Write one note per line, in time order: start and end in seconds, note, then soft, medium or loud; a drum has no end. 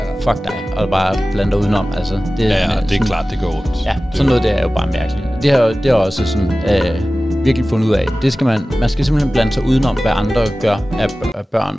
0.00 0.13 E1 medium
0.00 3.62 E3 medium
0.00 0.77 G3 medium
0.00 3.62 G3 medium
0.00 5.83 B3 medium
0.00 0.78 D4 medium
0.00 3.62 D4 medium
0.00 0.78 E4 medium
0.00 0.46 B4 loud
0.00 0.79 B4 medium
0.00 0.79 F#5 medium
0.00 5.83 F#5 medium
0.04 cabasa soft
0.18 0.32 E1 medium
0.35 low conga medium
0.35 cabasa medium
0.49 1.09 B4 medium
0.49 cross-stick medium
0.49 cabasa medium
0.67 kick loud
0.67 cabasa soft
0.80 0.97 G3 medium
0.80 0.97 D4 medium
0.80 0.97 E4 medium
0.80 0.97 F#4 medium
0.80 0.98 B4 medium
0.80 low conga medium
0.99 cabasa medium
1.12 1.56 E1 medium
1.12 1.57 G3 medium
1.12 1.58 D4 medium
1.12 1.58 E4 medium
1.12 2.98 G4 medium
1.12 1.58 B4 medium
1.12 1.58 F#5 medium
1.12 kick loud
1.12 low conga medium
1.12 cabasa medium
1.31 cabasa soft
1.44 kick loud
1.44 cross-stick soft
1.44 low conga medium
1.60 2.66 E1 medium
1.60 3.61 G3 medium
1.60 3.61 D4 medium
1.60 3.62 E4 medium
1.60 3.63 B4 loud
1.60 3.62 F#5 medium
1.60 low conga medium
1.60 cabasa medium
1.76 cross-stick medium
1.76 cabasa medium
1.94 cabasa soft
2.25 low conga medium
2.25 cabasa medium
2.39 cabasa medium
2.57 cabasa soft
2.71 3.29 E1 loud
2.71 kick loud
2.88 cabasa medium
3.02 cross-stick medium
3.02 cabasa medium
3.20 cabasa soft
3.34 3.59 G1 loud
3.52 cabasa medium
3.64 4.09 B1 medium
3.64 5.84 D3 medium
3.64 3.81 A3 medium
3.64 5.84 A3 medium
3.64 3.81 C#4 medium
3.64 3.81 D4 medium
3.64 3.81 F#4 medium
3.64 3.82 B4 loud
3.64 5.84 C#5 medium
3.64 kick loud
3.64 low conga medium
3.64 cabasa medium
3.83 cabasa soft
3.96 kick loud
3.96 low conga medium
4.12 5.18 B1 medium
4.12 5.82 A3 medium
4.12 5.83 D4 medium
4.12 5.83 F#4 medium
4.12 5.84 B4 medium
4.12 5.82 C#5 medium
4.12 low conga medium
4.12 cabasa medium
4.28 4.88 F#4 medium
4.28 cross-stick loud
4.28 cabasa medium
4.46 cabasa soft
4.77 low conga medium
4.77 cabasa medium
4.92 5.55 D4 loud
4.92 cabasa medium
5.09 cabasa soft
5.23 5.37 B1 medium
5.41 low conga medium
5.41 cabasa medium
5.54 6.18 D4 medium
5.54 cross-stick loud
5.54 cabasa medium
5.73 kick medium
5.73 cabasa soft
5.85 8.68 D3 medium
5.85 6.02 F3 medium
5.85 8.68 F3 medium
5.85 8.68 A3 medium
5.85 6.02 C4 medium
5.85 8.68 C4 medium
5.85 6.02 D4 medium
5.85 6.03 E4 medium
5.85 6.03 A4 medium
5.85 8.68 E5 medium
5.85 low conga medium
6.04 cabasa medium
6.17 6.61 D2 medium
6.17 6.62 F3 loud
6.17 6.63 C4 medium
6.17 6.63 D4 medium
6.17 6.50 F4 loud
6.17 6.63 A4 loud
6.17 6.63 E5 medium
6.17 low conga medium
6.17 cabasa medium
6.36 cabasa soft
6.49 8.36 E4 medium
6.49 cross-stick soft
6.49 high conga medium
6.49 low conga medium
6.65 7.71 D2 medium
6.65 7.72 F3 loud
6.65 7.73 C4 medium
6.65 7.73 D4 medium
6.65 7.73 E4 medium
6.65 7.74 A4 loud
6.65 low conga medium
6.65 cabasa medium
6.81 cross-stick loud
6.81 cabasa medium
6.99 cabasa soft
7.13 high conga medium
7.30 low conga medium
7.30 cabasa medium
7.45 cabasa medium
7.62 high conga soft
7.62 cabasa soft
7.75 7.91 F3 medium
7.75 7.91 C4 medium
7.75 7.92 D4 medium
7.75 7.92 E4 medium
7.75 7.92 A4 medium
7.94 8.09 C2 medium
7.94 cabasa medium
8.07 8.21 A1 medium
8.07 cross-stick loud
8.07 cabasa medium
8.26 cabasa soft
8.39 cross-stick medium
8.57 cross-stick medium
8.57 cabasa medium
8.70 9.14 E1 loud
8.70 11.21 E3 medium
8.70 8.86 G3 medium
8.70 11.21 B3 medium
8.70 8.86 D4 medium
8.70 11.21 D4 medium
8.70 8.87 E4 medium
8.70 8.87 F#4 medium
8.70 9.35 A4 loud
8.70 8.87 B4 loud
8.70 11.21 F#5 medium
8.70 kick loud
8.70 high bongo medium
8.70 low conga medium
8.70 cabasa medium
8.88 open hi-hat soft
8.88 cabasa soft
9.02 kick loud
9.02 high bongo medium
9.02 low conga medium
9.18 10.24 E1 medium
9.18 10.88 G3 medium
9.18 10.88 D4 medium
9.18 10.88 E4 medium
9.18 10.89 B4 medium
9.18 10.89 F#5 medium
9.18 open hi-hat medium
9.18 low conga medium
9.18 cabasa medium
9.34 9.98 G4 medium
9.34 cabasa medium
9.51 open hi-hat soft
9.51 high bongo soft
9.51 cabasa soft
9.83 open hi-hat medium
9.83 high bongo medium
9.83 low conga medium
9.83 cabasa medium
9.97 10.29 B4 loud
9.97 cross-stick medium
9.97 cabasa medium
10.15 cabasa soft
10.29 10.43 E1 medium
10.29 10.92 G4 loud
10.29 kick medium
10.29 high bongo medium
10.46 open hi-hat medium
10.46 low conga medium
10.46 cabasa medium
10.60 high bongo medium
10.60 cabasa medium
10.78 kick loud
10.78 cabasa soft
10.91 11.07 G3 medium
10.91 11.07 D4 medium
10.91 11.08 E4 medium
10.91 11.08 F#4 medium
10.91 11.24 F#4 medium
10.91 11.08 B4 medium
10.91 low conga medium
11.09 open hi-hat medium
11.09 high bongo soft
11.09 cabasa medium
11.22 11.32 G1 loud
11.22 11.32 D3 medium
11.22 11.32 F3 loud
11.22 11.32 A3 medium
11.22 11.32 A#3 medium
11.22 11.32 D4 medium
11.22 11.32 F4 medium
11.22 11.32 F4 loud
11.22 11.32 G4 loud
11.22 kick loud
11.22 low conga medium
11.22 cabasa medium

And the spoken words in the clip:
Fuck dig. Og bare blande dig udenom. Altså, det, ja, ja, med det er sådan- klart, det går ondt. Ja, det sådan noget der er jo bare mærkeligt. Det har, det jeg også sådan, øh, virkelig fundet ud af. Det skal man, man skal simpelthen blande sig udenom, hvad andre gør af, af børn.